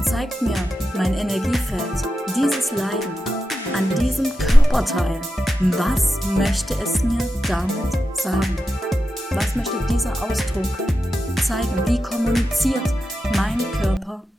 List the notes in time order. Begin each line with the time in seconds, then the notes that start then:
Already playing: E6
0.06 F2 A3 E4 F4 G4 A4 C5 G5, kick, closed hi-hat, cabasa
0.31 C5, open hi-hat, cabasa
0.46 C2 A3 E4 F4 G4 D5, closed hi-hat, high conga, cabasa
0.56 kick, clap, closed hi-hat, cabasa
0.71 C5, closed hi-hat
0.80 C2, open hi-hat, high conga, low conga, cabasa
0.94 A3 E4 F4 G4 A4, closed hi-hat, cabasa
1.05 C5, kick, closed hi-hat, cabasa
1.20 closed hi-hat, cabasa
1.29 open hi-hat, high bongo, low conga, cabasa
1.44 F2 C5, closed hi-hat, cabasa
1.54 kick, clap, closed hi-hat, cabasa
1.69 F1, high conga, cabasa
1.78 A3 E4 F4 G4 D5, open hi-hat, low conga, cabasa
1.93 F1, high conga, cabasa
2.03 A3 E4 F4 G4 C5, closed hi-hat, cabasa
2.18 closed hi-hat, cabasa
2.28 open hi-hat, cabasa
2.42 A3 E4 F4 G4 D5, closed hi-hat, high conga, cabasa
2.53 C5, clap, closed hi-hat, cabasa
2.67 closed hi-hat, high bongo, cabasa
2.76 open hi-hat, high conga, low conga, cabasa
2.92 A3 E4 F4 G4 A4, closed hi-hat, cabasa
3.02 clap, closed hi-hat, cabasa
3.17 closed hi-hat, cabasa
3.26 A3 E4 F4 G4 E5, open hi-hat, low conga, cabasa
3.41 closed hi-hat, cabasa
3.51 clap, closed hi-hat, high tom, high bongo, cabasa
3.65 A3 E4 F4 G4 C5, closed hi-hat, high tom, high conga, cabasa
3.75 open hi-hat, low conga, cabasa
3.90 A3 E4 F4 G4 C5, closed hi-hat, mid tom, high conga, cabasa
4.00 C2 E3 C4 D4 D5 E5 B5 D6, kick, closed hi-hat, crash, cabasa
4.25 D5, open hi-hat, cabasa
4.39 G1 E3 B3 C4 D4 A4, closed hi-hat, cabasa
4.49 kick, clap, closed hi-hat, cabasa
4.64 D5, closed hi-hat
4.74 G1, open hi-hat, cabasa
4.88 E3 B3 C4 D4 E4, closed hi-hat, cabasa
4.98 D5, kick, closed hi-hat, cabasa
5.14 cabasa
5.23 open hi-hat, cabasa
5.38 C2 D5, cabasa
5.48 kick, clap, closed hi-hat, cabasa
5.62 G1, cabasa
5.72 E3 B3 C4 D4 A4, open hi-hat, cabasa
5.87 G1, cabasa
5.96 E3 B3 C4 D4 G4, kick, closed hi-hat, cabasa
6.13 cabasa
6.22 open hi-hat, cabasa
6.36 G1 E3 B3 C4 D4 A4, closed hi-hat, cabasa
6.46 E5, kick, clap, closed hi-hat, cabasa
6.61 closed hi-hat
6.70 G1, open hi-hat, cabasa
6.85 E3 B3 C4 D4 E4, closed hi-hat, cabasa
6.95 C2, kick, clap, closed hi-hat, cabasa
7.10 closed hi-hat, cabasa
7.20 B4, kick, open hi-hat, cabasa
7.35 C2, cabasa
7.44 kick, clap, closed hi-hat, cabasa
7.59 E2, closed hi-hat, cabasa
7.69 E3 B3 C4 D4 A4, open hi-hat, cabasa
7.84 C2, cabasa
7.93 F2 A3 E4 F4 G4 A4 C5 G5 E6, kick, closed hi-hat, cabasa
8.18 C5, open hi-hat, cabasa
8.33 C2 A3 E4 F4 G4 D5, closed hi-hat, cabasa
8.43 kick, clap, closed hi-hat, cabasa
8.58 C5, closed hi-hat
8.67 C2, open hi-hat, cabasa
8.82 A3 E4 F4 G4 A4, closed hi-hat, cabasa
8.92 C5, kick, closed hi-hat, cabasa
9.08 cabasa
9.17 open hi-hat, cabasa
9.31 F2 C5, cabasa
9.41 kick, clap, closed hi-hat, cabasa
9.56 F1, cabasa
9.65 A3 E4 F4 G4 D5, open hi-hat, cabasa
9.80 F1, cabasa
9.90 A3 E4 F4 G4 C5, kick, closed hi-hat, cabasa
10.06 cabasa
10.15 open hi-hat, cabasa
10.29 C2 A3 E4 F4 G4 D5, closed hi-hat, cabasa
10.39 C5, kick, clap, closed hi-hat, cabasa
10.54 closed hi-hat
10.64 C2, open hi-hat, cabasa
10.79 A3 E4 F4 G4 A4, closed hi-hat, cabasa
10.89 F2, kick, clap, closed hi-hat, cabasa
11.03 closed hi-hat, cabasa
11.13 A3 E4 F4 G4 E5, kick, open hi-hat, cabasa
11.28 F2, cabasa
11.38 kick, clap, closed hi-hat, cabasa
11.52 A3 E4 F4 G4 C5, closed hi-hat, cabasa
11.62 C2, open hi-hat, cabasa
11.77 C2 A3 E4 F4 G4 C5, cabasa
11.87 C2 E3 B3 C4 D4 D5 E5 B5 D6, kick, closed hi-hat, cabasa
12.11 D5, open hi-hat, cabasa
12.26 G1 E3 B3 C4 D4 A4, closed hi-hat, cabasa
12.36 kick, clap, closed hi-hat, cabasa
12.51 D5, closed hi-hat
12.60 G1, open hi-hat, cabasa
12.75 E3 B3 C4 D4 E4, closed hi-hat, cabasa
12.85 D5, kick, closed hi-hat, cabasa
13.01 cabasa
13.10 open hi-hat, cabasa
13.25 C2 D5, cabasa
13.34 kick, clap, closed hi-hat, cabasa
13.49 G1, cabasa
13.59 E3 B3 C4 D4 A4, open hi-hat, cabasa
13.74 G1, cabasa
13.83 E3 B3 C4 D4 G4 A5, kick, closed hi-hat, cabasa